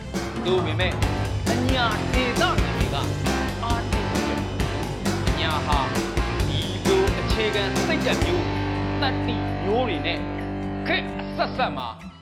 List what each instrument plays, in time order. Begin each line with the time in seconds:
0.14 snare
0.36 high tom
0.48 high tom
0.58 mid tom
0.81 floor tom
0.92 floor tom
1.02 picked electric bass G1, distorted electric guitar G2 D3 G3, kick, ride
1.24 picked electric bass G1, distorted electric guitar G2 D3, ride
1.46 picked electric bass G1, distorted electric guitar G2 D3, snare, ride
1.69 picked electric bass F1, distorted electric guitar F2 C3 F3, kick, snare, ride
1.91 ride
2.13 picked electric bass C2, distorted electric guitar C3 G3 C4, kick, ride
2.35 picked electric bass G1, distorted electric guitar G2 D3, snare, ride
2.57 picked electric bass A#1, distorted electric guitar A#2 F3 A#3, kick, ride
2.80 picked electric bass G1, distorted electric guitar G2 D3, kick, ride
3.01 picked electric bass G1, distorted electric guitar G2 D3, ride
3.24 picked electric bass C2, distorted electric guitar C3 G3 C4, snare, ride
3.46 picked electric bass G1, distorted electric guitar G2 D3, ride
3.69 picked electric bass G1, distorted electric guitar G2 D3, kick, ride
3.91 picked electric bass G1, distorted electric guitar G2 D3 G3, kick, ride
4.14 picked electric bass D2, distorted electric guitar D3 A3 D4, snare, ride
4.37 picked electric bass G1, distorted electric guitar G2 D3, ride
4.59 picked electric bass G1, distorted electric guitar G2 D3 G3, kick, ride
4.82 picked electric bass G1, distorted electric guitar G2 D3, ride
5.05 picked electric bass G1, distorted electric guitar G2 D3, snare, ride
5.26 picked electric bass F1, distorted electric guitar F2 C3 F3, kick, snare, ride
5.50 ride
5.72 picked electric bass C2, distorted electric guitar C3 G3 C4, kick, ride
5.95 picked electric bass G1, distorted electric guitar G2 D3, snare, ride
6.17 picked electric bass A#1, distorted electric guitar A#2 F3 A#3, kick, ride
6.40 picked electric bass G1, distorted electric guitar G2 D3, kick, ride
6.62 picked electric bass G1, distorted electric guitar G2 D3, ride
6.85 picked electric bass C2, distorted electric guitar C3 G3 C4, snare, ride
7.07 picked electric bass A#1, distorted electric guitar A#2 F3 A#3, kick, ride
7.30 picked electric bass C2, distorted electric guitar C3 G3 C4, kick, ride
7.53 ride
7.75 snare, ride
7.99 snare
8.11 snare
8.21 picked electric bass G1, distorted electric guitar G2 D3, kick, crash
8.25 distorted electric guitar G3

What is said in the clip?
သို့ပေမဲ့အညာဒေသခံတွေကအာတင်မပြတ်ဘူး။အညာဟာဒီလိုအခြေခံစိတ်ဓာတ်မျိုးတတ္တိမျိုးတွေနဲ့ခက်အဆက်ဆက်မှာ